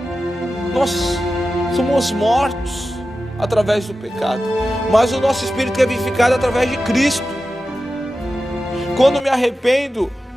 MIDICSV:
0, 0, Header, 1, 10, 480
1, 0, Start_track
1, 0, Tempo, 1020408
1, 11, Time_signature, 4, 2, 24, 8
1, 2891, Tempo, 998336
1, 4361, End_track
2, 0, Start_track
2, 0, Title_t, "Flute section"
2, 0, Program_c, 0, 73
2, 19, Note_on_c, 0, 81, 83
2, 1798, Note_off_c, 0, 81, 0
2, 1941, Note_on_c, 0, 83, 83
2, 3705, Note_off_c, 0, 83, 0
2, 3853, Note_on_c, 0, 81, 80
2, 4361, Note_off_c, 0, 81, 0
2, 4361, End_track
3, 0, Start_track
3, 0, Title_t, "Oboe"
3, 0, Program_c, 1, 68
3, 14, Note_on_c, 1, 79, 91
3, 1780, Note_off_c, 1, 79, 0
3, 1931, Note_on_c, 1, 79, 91
3, 3833, Note_off_c, 1, 79, 0
3, 3850, Note_on_c, 1, 74, 82
3, 4361, Note_off_c, 1, 74, 0
3, 4361, End_track
4, 0, Start_track
4, 0, Title_t, "Violin section"
4, 0, Program_c, 2, 48
4, 16, Note_on_c, 2, 77, 105
4, 1690, Note_off_c, 2, 77, 0
4, 1929, Note_on_c, 2, 81, 119
4, 2392, Note_off_c, 2, 81, 0
4, 2420, Note_on_c, 2, 79, 90
4, 2889, Note_on_c, 2, 76, 110
4, 2894, Note_off_c, 2, 79, 0
4, 3612, Note_off_c, 2, 76, 0
4, 3616, Note_on_c, 2, 74, 80
4, 3849, Note_off_c, 2, 74, 0
4, 3855, Note_on_c, 2, 77, 108
4, 4361, Note_off_c, 2, 77, 0
4, 4361, End_track
5, 0, Start_track
5, 0, Title_t, "Violin section"
5, 0, Program_c, 3, 48
5, 9, Note_on_c, 3, 77, 108
5, 1668, Note_off_c, 3, 77, 0
5, 1922, Note_on_c, 3, 81, 118
5, 2389, Note_off_c, 3, 81, 0
5, 2413, Note_on_c, 3, 79, 89
5, 2890, Note_off_c, 3, 79, 0
5, 2894, Note_on_c, 3, 76, 113
5, 3615, Note_off_c, 3, 76, 0
5, 3616, Note_on_c, 3, 74, 81
5, 3848, Note_off_c, 3, 74, 0
5, 3865, Note_on_c, 3, 77, 113
5, 4361, Note_off_c, 3, 77, 0
5, 4361, End_track
6, 0, Start_track
6, 0, Title_t, "Clarinet"
6, 0, Program_c, 4, 71
6, 3, Note_on_c, 4, 72, 94
6, 1794, Note_off_c, 4, 72, 0
6, 1928, Note_on_c, 4, 74, 94
6, 3847, Note_on_c, 4, 72, 95
6, 3854, Note_off_c, 4, 74, 0
6, 4361, Note_off_c, 4, 72, 0
6, 4361, End_track
7, 0, Start_track
7, 0, Title_t, "Viola section"
7, 0, Program_c, 5, 48
7, 15, Note_on_c, 5, 65, 120
7, 1671, Note_off_c, 5, 65, 0
7, 1931, Note_on_c, 5, 69, 118
7, 2394, Note_off_c, 5, 69, 0
7, 2413, Note_on_c, 5, 67, 98
7, 2890, Note_off_c, 5, 67, 0
7, 2890, Note_on_c, 5, 64, 112
7, 3613, Note_off_c, 5, 64, 0
7, 3617, Note_on_c, 5, 62, 93
7, 3852, Note_on_c, 5, 65, 122
7, 3854, Note_off_c, 5, 62, 0
7, 4361, Note_off_c, 5, 65, 0
7, 4361, End_track
8, 0, Start_track
8, 0, Title_t, "Cello section"
8, 0, Program_c, 6, 48
8, 11, Note_on_c, 6, 60, 100
8, 251, Note_on_c, 6, 55, 85
8, 254, Note_off_c, 6, 60, 0
8, 490, Note_on_c, 6, 57, 82
8, 493, Note_off_c, 6, 55, 0
8, 730, Note_off_c, 6, 57, 0
8, 731, Note_on_c, 6, 59, 90
8, 969, Note_off_c, 6, 59, 0
8, 970, Note_on_c, 6, 60, 93
8, 1205, Note_off_c, 6, 60, 0
8, 1210, Note_on_c, 6, 59, 85
8, 1449, Note_off_c, 6, 59, 0
8, 1451, Note_on_c, 6, 57, 92
8, 1920, Note_off_c, 6, 57, 0
8, 1933, Note_on_c, 6, 55, 93
8, 2168, Note_off_c, 6, 55, 0
8, 2168, Note_on_c, 6, 59, 83
8, 2406, Note_on_c, 6, 62, 89
8, 2410, Note_off_c, 6, 59, 0
8, 2648, Note_off_c, 6, 62, 0
8, 2650, Note_on_c, 6, 60, 89
8, 2889, Note_off_c, 6, 60, 0
8, 2892, Note_on_c, 6, 59, 95
8, 3132, Note_off_c, 6, 59, 0
8, 3136, Note_on_c, 6, 57, 81
8, 3374, Note_off_c, 6, 57, 0
8, 3374, Note_on_c, 6, 55, 85
8, 3612, Note_on_c, 6, 59, 86
8, 3613, Note_off_c, 6, 55, 0
8, 3850, Note_on_c, 6, 57, 95
8, 3851, Note_off_c, 6, 59, 0
8, 4328, Note_off_c, 6, 57, 0
8, 4329, Note_on_c, 6, 62, 86
8, 4361, Note_off_c, 6, 62, 0
8, 4361, End_track
9, 0, Start_track
9, 0, Title_t, "French horn section"
9, 0, Program_c, 7, 60
9, 12, Note_on_c, 7, 53, 116
9, 1688, Note_off_c, 7, 53, 0
9, 1934, Note_on_c, 7, 57, 117
9, 2395, Note_off_c, 7, 57, 0
9, 2413, Note_on_c, 7, 55, 94
9, 2890, Note_off_c, 7, 55, 0
9, 2891, Note_on_c, 7, 52, 108
9, 3613, Note_off_c, 7, 52, 0
9, 3616, Note_on_c, 7, 50, 80
9, 3848, Note_off_c, 7, 50, 0
9, 3856, Note_on_c, 7, 53, 118
9, 4361, Note_off_c, 7, 53, 0
9, 4361, End_track
10, 0, Start_track
10, 0, Title_t, "Double bass section"
10, 0, Program_c, 8, 48
10, 10, Note_on_c, 8, 41, 92
10, 1447, Note_on_c, 8, 45, 83
10, 1448, Note_off_c, 8, 41, 0
10, 1927, Note_off_c, 8, 45, 0
10, 1930, Note_on_c, 8, 43, 87
10, 3353, Note_off_c, 8, 43, 0
10, 3371, Note_on_c, 8, 40, 78
10, 3851, Note_off_c, 8, 40, 0
10, 3854, Note_on_c, 8, 38, 84
10, 4361, Note_off_c, 8, 38, 0
10, 4361, End_track
0, 0, End_of_file